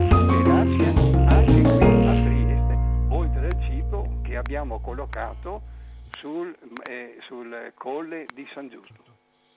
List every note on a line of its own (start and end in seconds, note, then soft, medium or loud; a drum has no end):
0.00 0.22 F3 medium
0.00 0.23 F4 medium
0.11 0.91 F2 medium
0.11 0.28 D#6 loud
0.11 high bongo soft
0.11 low bongo medium
0.11 high conga medium
0.11 high timbale medium
0.11 low timbale medium
0.11 short guiro medium
0.11 claves medium
0.28 0.42 C4 medium
0.28 0.42 C5 medium
0.28 0.45 C#6 loud
0.28 high bongo soft
0.28 high conga medium
0.28 short guiro medium
0.45 0.73 C3 medium
0.45 0.73 C4 medium
0.45 0.78 C6 medium
0.45 high bongo medium
0.45 high timbale medium
0.45 long guiro medium
0.63 high conga soft
0.79 1.08 D#3 medium
0.79 1.08 D#4 medium
0.79 high bongo medium
0.79 high conga medium
0.79 high timbale medium
0.79 short guiro medium
0.79 claves medium
0.96 1.44 C2 medium
0.96 high bongo soft
0.96 low timbale medium
0.96 short guiro medium
1.13 1.42 F3 medium
1.13 1.42 F4 medium
1.13 high bongo medium
1.13 high conga soft
1.13 long guiro medium
1.31 high bongo medium
1.31 high conga soft
1.31 low timbale medium
1.31 claves medium
1.47 1.78 A#1 medium
1.47 1.62 D#3 medium
1.47 1.62 D#4 medium
1.47 low bongo medium
1.47 high conga medium
1.47 low timbale medium
1.47 short guiro medium
1.65 1.79 C#4 medium
1.65 1.79 C#5 medium
1.65 low bongo medium
1.65 low timbale medium
1.65 short guiro medium
1.81 6.02 A#1 medium
1.81 6.01 A#3 medium
1.81 6.01 F4 medium
1.81 6.02 G#4 medium
1.81 6.02 A#4 medium
1.81 6.02 C#5 medium
1.81 6.02 F5 loud
1.81 low bongo loud
1.81 low conga medium
1.81 low timbale medium
1.81 long guiro medium
1.81 claves medium